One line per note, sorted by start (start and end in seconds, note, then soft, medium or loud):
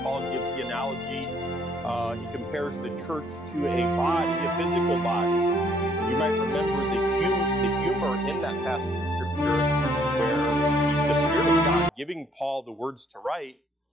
0.00 0.13 C2 soft
0.00 0.14 C3 soft
0.00 0.13 A#3 soft
0.00 0.12 C4 soft
0.00 0.14 E4 soft
0.00 0.14 A#4 soft
0.00 0.14 G5 soft
0.13 3.34 F1 soft
0.13 1.18 F2 soft
0.13 0.68 F3 soft
0.13 0.68 C4 soft
0.13 0.68 A4 soft
0.13 0.68 C5 soft
0.13 2.38 F5 medium
0.72 1.29 A3 soft
0.72 1.29 F4 soft
0.72 1.26 A4 soft
1.27 1.81 F2 soft
1.27 1.86 F3 soft
1.27 1.86 C4 soft
1.27 1.83 A4 soft
1.27 1.85 C5 soft
1.84 2.42 A2 soft
1.84 2.43 A3 soft
1.84 2.41 F4 soft
1.84 2.39 A4 soft
2.40 3.00 G2 soft
2.40 2.96 F3 soft
2.40 2.96 C4 soft
2.40 2.95 A4 soft
2.40 2.95 C5 soft
2.98 3.55 F2 soft
2.98 3.55 A3 soft
2.98 3.54 F4 soft
2.98 3.54 A4 soft
3.54 4.44 F2 medium
3.54 4.02 F3 medium
3.54 4.03 F4 medium
3.54 4.02 F5 medium
4.04 4.55 E3 medium
4.04 4.55 E4 medium
4.04 4.55 E5 medium
4.04 5.02 A5 soft
4.53 5.40 F2 medium
4.53 5.52 F3 medium
4.53 5.52 F4 medium
4.53 5.51 F5 medium
5.04 5.99 A5 soft
5.51 6.38 F2 medium
5.51 6.01 G3 medium
5.51 6.01 G4 medium
5.51 5.99 G5 medium
5.99 6.49 A3 medium
5.99 6.49 A4 medium
5.99 6.50 A5 medium
5.99 6.50 A5 soft
6.49 7.34 C2 medium
6.49 8.88 G3 medium
6.49 8.84 G4 medium
6.49 8.88 G5 medium
6.49 6.99 A#5 soft
7.00 7.92 A#5 medium
7.44 8.29 C2 medium
7.94 8.40 A#5 soft
8.39 9.24 F2 medium
8.39 8.88 A5 medium
8.89 9.36 A5 medium
9.35 10.21 D2 medium
9.35 9.81 D3 medium
9.35 9.81 D4 medium
9.35 9.81 D5 medium
9.35 9.84 A5 medium
9.84 10.33 C3 medium
9.84 10.33 C4 medium
9.84 10.33 C5 medium
9.84 10.79 A5 medium
10.32 11.15 D2 medium
10.32 11.27 D3 medium
10.32 11.27 D4 medium
10.32 11.27 D5 medium
10.82 11.70 A5 medium
11.26 11.89 D2 medium
11.26 11.72 E3 medium
11.26 11.71 E4 loud
11.26 11.72 E5 medium
11.71 11.89 F3 medium
11.71 11.89 F4 loud
11.71 11.89 F5 medium
11.71 11.89 A5 medium